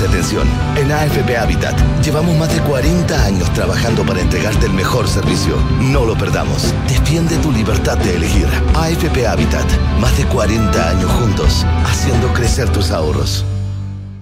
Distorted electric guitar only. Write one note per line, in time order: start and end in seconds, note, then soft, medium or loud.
0.06 0.40 D2 medium
0.06 0.40 A2 medium
0.06 0.41 D3 medium
0.41 0.74 D2 medium
0.41 0.74 A2 loud
0.41 0.75 D3 medium
0.75 1.09 D2 medium
0.75 1.10 A2 medium
0.75 1.10 D3 medium
1.11 1.43 D2 medium
1.11 1.44 A2 medium
1.11 1.44 D3 medium
1.44 1.78 D2 medium
1.44 1.79 A2 medium
1.44 1.79 D3 medium
1.80 2.13 D2 medium
1.80 2.13 A2 medium
1.80 2.14 D3 loud
2.14 2.47 D2 medium
2.14 2.48 A2 medium
2.14 2.48 D3 medium
2.48 2.82 D2 medium
2.48 2.82 A2 medium
2.48 2.83 D3 medium
2.83 3.16 D2 medium
2.83 3.17 A2 medium
2.83 3.17 D3 medium
3.17 3.51 D2 medium
3.17 3.51 A2 medium
3.17 3.52 D3 medium
3.52 3.87 D2 medium
3.52 3.87 A2 medium
3.52 3.88 D3 medium
3.88 4.21 D2 medium
3.88 4.22 A2 medium
3.88 4.22 D3 medium
4.23 4.54 D2 medium
4.23 4.55 A2 medium
4.23 4.55 D3 medium
4.57 4.89 F2 medium
4.57 4.89 C3 medium
4.57 4.90 F3 medium
4.90 5.22 F2 medium
4.90 5.23 C3 medium
4.90 5.23 F3 medium
5.23 5.57 F2 medium
5.23 5.58 C3 medium
5.23 5.59 F3 medium
5.59 5.90 F2 medium
5.59 5.92 C3 medium
5.59 5.92 F3 medium
5.92 6.26 F2 medium
5.92 6.26 C3 loud
5.92 6.27 F3 medium
6.27 6.60 F2 medium
6.27 6.60 C3 medium
6.27 6.61 F3 medium
6.61 6.94 F2 medium
6.61 6.94 C3 medium
6.61 6.95 F3 medium
6.95 7.28 C3 medium
6.95 7.29 G3 medium
6.95 7.30 C4 loud
7.29 7.64 C3 medium
7.29 7.64 G3 medium
7.29 7.65 C4 loud
7.65 7.98 C3 medium
7.65 7.99 G3 medium
7.65 7.99 C4 medium
7.99 8.33 C3 medium
7.99 8.34 G3 medium
7.99 8.34 C4 medium
8.34 8.66 C3 medium
8.34 8.67 G3 medium
8.34 8.68 C4 medium
8.67 9.01 C3 medium
8.67 9.02 G3 medium
8.67 9.03 C4 loud
9.03 9.37 C3 medium
9.03 9.37 G3 medium
9.03 9.38 C4 medium
9.38 9.71 C3 medium
9.38 9.71 G3 medium
9.38 9.72 C4 medium
9.72 10.04 C3 medium
9.72 10.04 G3 medium
9.72 10.05 C4 medium
10.06 10.40 D2 medium
10.06 10.40 A2 medium
10.06 10.41 D3 medium
10.40 10.74 D2 medium
10.40 10.74 A2 medium
10.40 10.75 D3 medium
10.75 11.08 D2 medium
10.75 11.08 A2 medium
10.75 11.10 D3 medium
11.09 11.41 D2 medium
11.09 11.42 A2 medium
11.09 11.43 D3 medium
11.43 11.75 D2 medium
11.43 11.76 A2 medium
11.43 11.77 D3 medium
11.77 12.10 D2 medium
11.77 12.10 A2 medium
11.77 12.11 D3 medium
12.11 12.46 D2 medium
12.11 12.46 A2 medium
12.11 12.46 D3 medium
12.47 12.54 D2 medium
12.47 12.54 A2 medium
12.47 12.54 D3 medium